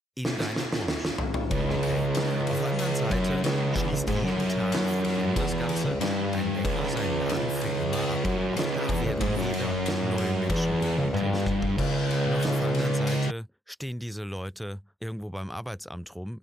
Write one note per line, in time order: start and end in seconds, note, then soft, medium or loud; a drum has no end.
0.25 snare medium
0.40 snare medium
0.56 snare medium
0.72 snare medium
0.88 snare medium
1.05 snare medium
1.18 mid tom medium
1.34 mid tom loud
1.51 3.10 C#2 loud
1.51 3.08 C#2 loud
1.51 kick loud
1.51 ride loud
1.69 snare soft
1.83 ride medium
2.15 snare loud
2.15 ride loud
2.47 ride medium
2.79 ride loud
3.11 3.42 F#2 loud
3.11 3.41 F#2 loud
3.11 kick medium
3.11 ride medium
3.44 3.75 C#2 loud
3.44 3.74 C#2 loud
3.44 snare loud
3.44 ride loud
3.75 3.91 E2 loud
3.75 kick loud
3.75 ride medium
3.92 4.07 C#2 medium
3.92 4.08 C#2 medium
4.08 4.23 G#2 medium
4.08 4.23 G#2 loud
4.08 kick loud
4.08 ride medium
4.24 5.35 F#2 loud
4.24 5.32 F#2 loud
4.24 snare soft
4.40 ride medium
4.72 snare loud
4.72 ride loud
5.05 snare soft
5.05 ride medium
5.36 5.81 E2 medium
5.36 5.83 E2 loud
5.36 kick loud
5.36 ride loud
5.69 ride medium
5.84 6.00 C#2 medium
6.01 6.64 G2 loud
6.01 6.35 G2 loud
6.01 snare loud
6.01 ride loud
6.33 ride medium
6.65 8.21 C#2 loud
6.65 8.24 C#2 loud
6.65 kick loud
6.65 ride medium
6.84 snare soft
6.97 ride medium
7.29 snare loud
7.29 ride medium
7.61 ride medium
7.93 ride loud
8.24 8.56 F#2 loud
8.24 8.55 F#2 medium
8.24 kick loud
8.24 ride medium
8.57 8.87 C#2 medium
8.57 8.88 C#2 loud
8.57 snare loud
8.57 ride loud
8.89 9.04 E2 loud
8.89 kick loud
8.89 ride medium
9.05 9.20 C#2 medium
9.20 9.36 G#2 loud
9.20 9.36 G#2 medium
9.20 kick loud
9.20 ride loud
9.37 10.48 F#2 loud
9.37 10.46 F#2 loud
9.41 snare soft
9.54 ride medium
9.86 snare loud
9.86 ride medium
10.18 ride medium
10.49 10.97 E2 loud
10.49 10.95 E2 medium
10.49 kick loud
10.49 ride medium
10.82 ride medium
10.98 11.13 C#2 medium
11.13 11.48 G2 medium
11.13 11.77 G2 loud
11.13 high tom medium
11.33 snare medium
11.46 kick loud
11.62 kick medium
11.77 13.32 C#2 loud
11.77 kick loud
11.77 crash loud
12.11 ride medium
12.43 snare loud
12.43 ride medium
12.75 snare soft
12.75 ride medium
13.07 ride loud